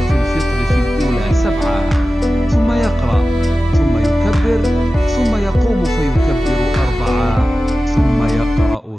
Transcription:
0.00 0.12 F#4 loud
0.00 4.91 D5 medium
0.09 4.91 E1 medium
0.09 4.90 G3 medium
0.09 0.46 D4 medium
0.09 1.02 G4 loud
0.09 4.90 E5 medium
0.09 7.33 B5 medium
0.09 kick loud
0.40 shaker medium
0.70 1.06 B3 medium
0.70 kick loud
1.00 1.32 F#4 loud
1.00 shaker medium
1.30 1.48 E4 loud
1.30 1.93 E4 loud
1.30 kick loud
1.61 1.97 D4 medium
1.61 shaker medium
1.91 2.55 D4 loud
1.91 kick loud
1.91 clap medium
2.22 2.40 B3 medium
2.22 shaker medium
2.52 3.15 B3 medium
2.52 2.88 D4 medium
2.52 kick loud
2.83 shaker medium
3.13 3.49 B3 medium
3.13 3.75 E4 loud
3.13 kick loud
3.43 shaker medium
3.73 4.65 D4 loud
3.73 3.91 E4 loud
3.73 kick loud
4.03 4.39 D4 medium
4.03 shaker medium
4.34 kick loud
4.34 clap medium
4.64 4.82 B3 medium
4.64 4.94 E4 loud
4.64 shaker medium
4.93 7.34 E1 medium
4.93 5.30 D4 loud
4.93 5.51 F#4 loud
4.93 8.75 A4 medium
4.93 8.75 D5 medium
4.93 8.75 F#5 medium
4.93 kick medium
5.25 shaker medium
5.55 5.91 B3 medium
5.55 kick loud
5.85 6.14 A4 loud
5.85 shaker medium
6.15 6.34 E4 loud
6.15 7.38 F#4 loud
6.15 kick loud
6.45 6.82 D4 medium
6.45 shaker medium
6.75 kick medium
6.75 clap medium
7.06 7.24 B3 medium
7.06 shaker medium
7.36 8.75 E1 medium
7.36 7.73 C4 medium
7.36 8.75 D4 loud
7.36 8.75 C6 medium
7.36 kick loud
7.68 shaker medium
7.97 8.33 A3 medium
7.97 kick loud
8.29 shaker medium
8.58 8.75 E4 loud
8.58 kick loud

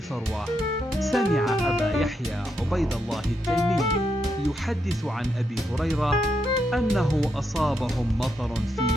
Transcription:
0.00 0.25 F2 medium
0.26 0.58 D#2 medium
0.26 kick soft
0.26 hi-hat pedal medium
0.26 ride medium
0.46 0.62 A#4 medium
0.46 ride soft
0.59 0.91 D2 medium
0.59 0.80 A4 medium
0.59 kick soft
0.59 ride medium
0.80 0.95 C4 medium
0.80 kick soft
0.92 1.11 C2 medium
0.92 1.14 D#4 medium
0.92 kick soft
0.92 hi-hat pedal medium
0.92 ride medium
1.13 1.29 G4 medium
1.13 snare soft
1.13 ride soft
1.25 1.58 A#1 medium
1.25 1.47 G#4 medium
1.25 kick soft
1.25 ride medium
1.46 1.61 G4 medium
1.46 snare soft
1.58 1.91 G#1 medium
1.58 1.79 F4 medium
1.58 kick soft
1.58 hi-hat pedal medium
1.58 ride medium
1.78 1.91 D#4 medium
1.78 ride medium
1.92 2.11 F1 medium
1.92 2.06 D4 medium
1.92 kick soft
2.12 muted upright bass stroke soft
2.25 2.57 G1 medium
2.25 kick soft
2.25 hi-hat pedal medium
2.25 ride medium
2.45 snare soft
2.45 ride soft
2.58 2.90 F1 medium
2.58 kick soft
2.58 ride medium
2.91 3.24 C2 medium
2.91 kick soft
2.91 hi-hat pedal medium
2.91 ride medium
3.11 snare medium
3.11 ride soft
3.24 3.57 A1 medium
3.24 kick soft
3.24 ride medium
3.44 3.82 F4 medium
3.44 ride medium
3.57 3.90 A#1 medium
3.57 kick soft
3.57 hi-hat pedal medium
3.78 3.98 A4 loud
3.78 snare soft
3.78 ride soft
3.90 4.23 C2 medium
3.90 kick soft
3.90 ride medium
3.96 4.47 G4 medium
4.24 4.57 D#2 medium
4.24 kick soft
4.24 snare soft
4.24 hi-hat pedal medium
4.24 ride medium
4.45 kick soft
4.45 ride soft
4.58 4.90 F2 medium
4.58 kick soft
4.58 ride medium
4.91 5.23 A2 medium
4.91 kick soft
4.91 hi-hat pedal soft
4.91 ride medium
5.24 5.56 A#2 medium
5.24 kick soft
5.24 ride medium
5.57 5.89 F2 medium
5.57 kick soft
5.57 snare soft
5.57 hi-hat pedal medium
5.57 ride medium
5.77 kick medium
5.77 ride soft
5.90 6.23 A#1 medium
5.90 kick soft
5.90 ride medium
6.11 6.47 G#4 medium
6.11 kick medium
6.23 6.56 C2 medium
6.23 kick soft
6.23 hi-hat pedal medium
6.23 ride medium
6.44 6.60 C5 loud
6.44 ride soft
6.56 6.89 B1 medium
6.56 7.11 B4 medium
6.56 kick soft
6.56 ride medium
6.77 kick medium
6.90 7.22 A#1 medium
6.90 hi-hat pedal medium
6.90 ride medium
7.10 kick medium
7.10 ride soft
7.23 7.55 G#1 medium
7.23 kick soft
7.23 ride medium
7.56 7.89 G1 medium
7.56 kick soft
7.56 hi-hat pedal medium
7.56 ride medium
7.77 ride medium
7.89 8.22 F1 medium
7.89 kick soft
7.89 snare soft
7.89 ride medium
8.10 kick medium
8.22 8.55 A1 medium
8.22 kick soft
8.22 snare soft
8.22 hi-hat pedal medium
8.22 ride medium
8.44 kick medium
8.56 8.88 C2 medium
8.56 kick soft
8.56 ride medium
8.78 8.96 A4 medium
8.89 8.96 D2 loud
8.89 kick soft
8.89 hi-hat pedal soft
8.89 ride medium

